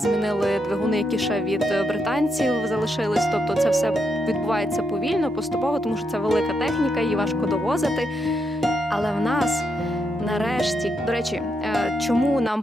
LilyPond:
<<
  \new Staff \with { instrumentName = "Steel-string acoustic guitar" } { \time 4/4 \key ces \lydian \tempo 4 = 77 ais'8 b'4. dis''4 dis''4 | f''8 des''8 ees''2 r4 | bes'8 b'4. dis''4 f''4 | f''4. ees''4. f''4 | }
  \new Staff \with { instrumentName = "Nylon-string guitar" } { \time 4/4 \key ces \lydian << { fis'4 b8 fis'8 fis'8 fis'8 fis'4 | f'4 bes8 f'8 f'8 f'8 f'4 | dis'4 b8 dis'8 dis'8 dis'8 dis'4 | ees'16 f'8. aes8 f'8 ges'4 bes8 ges'8 | } \\ { dis,8 dis2. dis8 | ees,8 ees2. ees8 | dis,8 dis2. dis8 | ees,8 f4. ees,8 ees4. | } >> }
>>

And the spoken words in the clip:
змінили двигуни, які ще від е, британців залишились. Тобто, це все відбувається повільно, поступово, тому що це велика техніка, її важко uh довозити. Але в нас Нарешті, до речі, е, чому нам